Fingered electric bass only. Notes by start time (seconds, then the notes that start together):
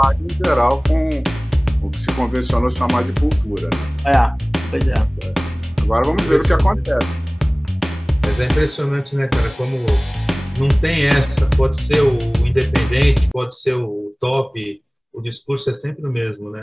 0.03 E2
0.30 D2
0.45 C2
0.86 B1
1.27 A1
1.53 C#2
1.67 D2
1.94 A1
2.09 B1
2.50 D2
2.77 E2
2.91 F#2
3.17 F#1
3.32 G1
3.59 A1
3.73 D2
4.14 B1
4.41 A1
4.55 E2
4.81 F#1
4.96 G1
5.22 F#1
5.37 E1
5.78 D2
6.04 B1
6.19 G1
6.45 B1
6.60 C2
6.86 B1
7.00 E2
7.41 D2
7.68 F#2
7.82 E2
8.09 C#2
8.24 D2
8.50 D2
9.32 D2
9.88 G1
10.15 A1
10.29 F#1
10.70 G1
11.11 B1
11.38 C#2
11.52 D2
11.79 B1
11.93 A1
12.35 E2
12.61 D2
12.76 C2
13.02 B1
13.17 E2